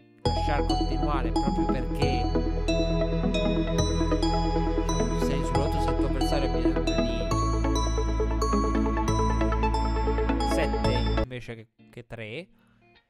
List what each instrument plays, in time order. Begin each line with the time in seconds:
0.25 fm bass E1, string section E3 E4 G#4 B4, synth pluck B3 E4 G#4 B4, synth arpeggio sound E4, synth bell G#5
0.36 synth pluck E4, synth arpeggio sound E5
0.47 synth arpeggio sound E4, synth pluck E4
0.58 synth pluck B3 E4 G#4 B4, synth arpeggio sound B4
0.69 synth pluck E4, synth arpeggio sound E4, synth bell F#5
0.80 synth pluck E4, synth arpeggio sound E4
0.91 synth arpeggio sound E4
1.02 synth pluck E4, synth arpeggio sound E5
1.14 synth arpeggio sound E4
1.24 synth pluck E4, synth arpeggio sound B4
1.36 synth arpeggio sound E4, synth pluck E4, synth bell G#5
1.47 synth pluck F#3 G#3 B3 F#4, synth arpeggio sound E4
1.58 synth arpeggio sound E4, synth pluck E4
1.69 synth pluck G#3 B3 E4 G#4, synth arpeggio sound E5
1.80 synth arpeggio sound E4, synth pluck E4
1.91 synth pluck E4, synth arpeggio sound B4
2.02 fm bass E1, synth pluck B3 E4 G#4 B4, synth arpeggio sound E4, synth bell F#5
2.13 synth arpeggio sound E4, synth pluck E4
2.24 synth arpeggio sound E4, synth pluck E4
2.35 synth pluck B3 E4 G#4 B4, synth arpeggio sound E5
2.46 synth arpeggio sound E4, synth pluck E4
2.57 synth pluck E4, synth arpeggio sound B4
2.68 synth arpeggio sound E4, synth bell E5
2.79 synth arpeggio sound E4, synth pluck E4
2.90 synth arpeggio sound E4
3.01 synth pluck E4, synth arpeggio sound E5
3.12 synth arpeggio sound E4, synth pluck E4
3.23 synth pluck F#3 G#3 B3 F#4, synth arpeggio sound B4
3.34 synth arpeggio sound E4, synth pluck E4, synth bell D#5
3.45 synth pluck G#3 B3 E4 G#4, synth arpeggio sound E4
3.56 synth arpeggio sound E4, synth pluck E4
3.67 synth pluck E4, synth arpeggio sound E5
3.78 fm bass E1, synth pluck D#4 G#4 B4 D#5, synth arpeggio sound E4, synth bell B5
3.89 synth pluck E4, synth arpeggio sound B4
4.00 synth arpeggio sound E4, synth pluck E4
4.11 synth pluck D#4 G#4 B4 D#5, synth arpeggio sound E4
4.22 synth pluck E4, synth arpeggio sound E4, synth bell G#5
4.33 synth pluck E4, synth arpeggio sound E5
4.45 synth arpeggio sound E4
4.56 synth pluck E4, synth arpeggio sound B4
4.67 synth arpeggio sound E4
4.78 synth pluck E4, synth arpeggio sound E4
4.89 synth arpeggio sound E4, synth pluck E4, synth bell B5
5.00 synth pluck A3 B3 E4 A4, synth arpeggio sound E5
5.11 synth arpeggio sound E4, synth pluck E4
5.22 synth pluck B3 E4 G#4 B4, synth arpeggio sound B4
5.33 synth pluck E4, synth arpeggio sound E4
5.44 synth arpeggio sound E4, synth pluck E4
5.55 fm bass E1, synth arpeggio sound E4, synth pluck E4 G#4 B4 E5, synth bell G#5
5.66 synth pluck E4, synth arpeggio sound E5
5.77 synth arpeggio sound E4, synth pluck E4
5.88 synth pluck E4 G#4 B4 E5, synth arpeggio sound B4
5.99 synth pluck E4, synth arpeggio sound E4
6.10 synth arpeggio sound E4, synth pluck E4
6.21 synth arpeggio sound E4, synth bell F#5
6.32 synth pluck E4, synth arpeggio sound E5
6.43 synth arpeggio sound E4
6.54 synth pluck E4, synth arpeggio sound B4
6.65 synth arpeggio sound E4, synth pluck E4
6.76 synth pluck B3 E4 G#4 B4, synth arpeggio sound E4
6.87 synth pluck E4, synth arpeggio sound E4, synth bell E5
6.98 synth pluck G#3 B3 E4 G#4, synth arpeggio sound E5
7.09 synth arpeggio sound E4, synth pluck E4
7.20 synth pluck E4, synth arpeggio sound B4
7.31 fm bass A1, string section A3 C#4, synth pluck C#4 E4 A4 C#5, synth arpeggio sound A4, synth bell C#6
7.42 synth pluck E4, synth arpeggio sound A4
7.53 synth pluck E4, synth arpeggio sound A4
7.64 synth pluck C#4 E4 A4 C#5, synth arpeggio sound A5
7.75 synth pluck E4, synth arpeggio sound A4, synth bell B5
7.86 synth pluck E4, synth arpeggio sound E5
7.97 synth arpeggio sound A4
8.08 synth pluck E4, synth arpeggio sound A4
8.20 synth arpeggio sound A4
8.30 synth pluck E4, synth arpeggio sound A5
8.42 synth pluck E4, synth arpeggio sound A4, synth bell C#6
8.53 synth pluck G#3 C#4 E4 G#4, synth arpeggio sound E5
8.64 synth pluck E4, synth arpeggio sound A4
8.75 synth pluck A3 C#4 E4 A4, synth arpeggio sound A4
8.86 synth pluck E4, synth arpeggio sound A4
8.97 synth pluck E4, synth arpeggio sound A5
9.08 fm bass A1, synth pluck E4 A4 C#5 E5, synth arpeggio sound A4, synth bell B5
9.19 synth pluck A4, synth arpeggio sound E5
9.30 synth pluck A4, synth arpeggio sound A4
9.41 synth pluck E4 A4 C#5 E5, synth arpeggio sound A4
9.52 synth pluck A4, synth arpeggio sound A4
9.63 synth pluck A4, synth arpeggio sound A5
9.74 synth arpeggio sound A4, synth bell A5
9.85 synth pluck A4, synth arpeggio sound E5
9.96 synth arpeggio sound A4
10.07 synth pluck A4, synth arpeggio sound A4
10.18 synth arpeggio sound A4, synth pluck A4
10.29 synth pluck B3 C#4 E4 B4, synth arpeggio sound A5
10.40 synth pluck A4, synth arpeggio sound A4, synth bell G#5
10.51 synth pluck C#4 E4 A4 C#5, synth arpeggio sound E5
10.62 synth pluck A4, synth arpeggio sound A4
10.73 synth pluck A4, synth arpeggio sound A4
10.84 fm bass A1, synth pluck E4 A4 C#5 E5, synth arpeggio sound A4, synth bell A5, riser
10.95 synth pluck A4, synth arpeggio sound A5
11.06 synth pluck A4, synth arpeggio sound A4
11.17 synth pluck E4 A4 C#5 E5, synth arpeggio sound E5